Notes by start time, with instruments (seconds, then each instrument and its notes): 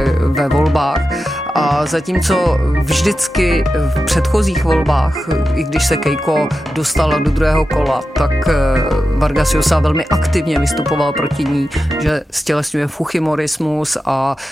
0.06 fm bass D#2, cajon bass
0.21 cajon slap
0.35 tonewheel organ D#4 F4, cajon slap
0.50 fm bass D#2, tonewheel organ F3 A#3 D#4 F4, steel pan D#5, cajon bass
0.66 cajon slap
0.81 cajon slap
0.95 fm bass C#2, tonewheel organ D#4 F4, steel pan F5, cajon slap
1.10 tonewheel organ F3 A#3 D#4 F4, cajon slap
1.26 steel pan C#5, cajon bass
1.41 cajon slap
1.55 tonewheel organ F3 A#3 D#4 F4, cajon slap
1.71 cajon bass
1.86 cajon slap
2.01 cajon slap
2.15 fm bass D#2, tonewheel organ D#4 F4, cajon slap
2.30 tonewheel organ F3 A#3 D#4 G4, cajon slap
2.46 fm bass C2, cajon bass
2.61 cajon slap
2.75 tonewheel organ D#4 G4, cajon slap
2.90 fm bass D#2, tonewheel organ G3 C4 D#4 G4, steel pan C5, cajon bass
3.06 cajon slap
3.21 cajon slap
3.35 fm bass G1, tonewheel organ D#4 G4, steel pan D#5, cajon slap
3.50 tonewheel organ G3 C4 D#4 G4, cajon slap
3.66 fm bass C2, steel pan D#5, cajon bass
3.81 cajon slap
3.95 tonewheel organ G3 C4 D#4 G4, cajon bass
4.11 fm bass C#2, steel pan C5, cajon slap
4.26 cajon slap
4.41 cajon slap
4.55 fm bass C2, tonewheel organ D#4 G4, cajon bass
4.70 tonewheel organ G3 C4 D#4 G4, cajon slap
4.86 fm bass C#2, cajon bass
5.01 cajon slap
5.15 tonewheel organ F4 G#4, cajon slap
5.30 fm bass C#2, tonewheel organ G#3 C#4 F4 G#4, steel pan D#5, cajon bass
5.46 cajon slap
5.61 cajon slap
5.75 fm bass C2, tonewheel organ F4 A#4, steel pan F5, cajon slap
5.90 tonewheel organ G#3 C#4 F4 G#4, cajon slap
6.06 steel pan C#5, cajon bass
6.21 cajon slap
6.35 tonewheel organ G#3 C#4 F4 G4, cajon slap
6.51 cajon bass
6.66 cajon slap
6.81 cajon slap
6.95 fm bass C#2, tonewheel organ F4 G#4, cajon slap
7.10 tonewheel organ G#3 C#4 F4 G#4, cajon slap
7.26 fm bass F1, cajon bass
7.41 cajon slap
7.55 tonewheel organ F4 G#4, cajon slap
7.70 fm bass G#1, tonewheel organ C4 D#4 F4 G#4, steel pan C5, cajon bass
7.86 cajon slap
8.01 cajon slap
8.15 fm bass C2, tonewheel organ F4 G#4, steel pan D#5, cajon slap
8.30 tonewheel organ C4 D#4 F4 G#4, cajon slap
8.46 fm bass F1, steel pan D#5, cajon bass
8.61 cajon slap
8.75 tonewheel organ C4 D#4 F4 G#4, cajon bass
8.91 fm bass G1, steel pan A#4, cajon slap
9.06 cajon slap
9.21 cajon slap
9.35 fm bass F1, tonewheel organ F4 G#4, steel pan C5, cajon bass
9.50 tonewheel organ C4 D#4 F4 G#4, cajon slap
9.66 fm bass D#2, cajon bass
9.81 cajon slap
9.95 tonewheel organ F4 A#4, cajon slap
10.10 fm bass D#2, tonewheel organ A#3 D#4 F4 A#4, steel pan D#5, cajon bass
10.26 cajon slap
10.41 cajon slap
10.55 fm bass C#2, tonewheel organ F4 A#4, steel pan F5, cajon slap
10.70 tonewheel organ A#3 D#4 F4 C5, cajon slap
10.86 steel pan C#5, cajon bass
11.01 cajon slap
11.15 tonewheel organ A#3 D#4 F4 A#4, cajon slap
11.31 cajon bass
11.46 cajon slap
11.61 cajon slap
11.75 fm bass D#2, tonewheel organ F4 A#4, cajon slap
11.90 tonewheel organ A#3 D#4 F4 A#4, cajon slap
12.06 fm bass C2, cajon bass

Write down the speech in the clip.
ve volbách. A zatímco vždycky v předchozích volbách, i když se Keiko dostala do druhého kola, tak eh, Vargas Llosa velmi aktivně vystupoval proti ní, že stělesňuje fuchimorismus a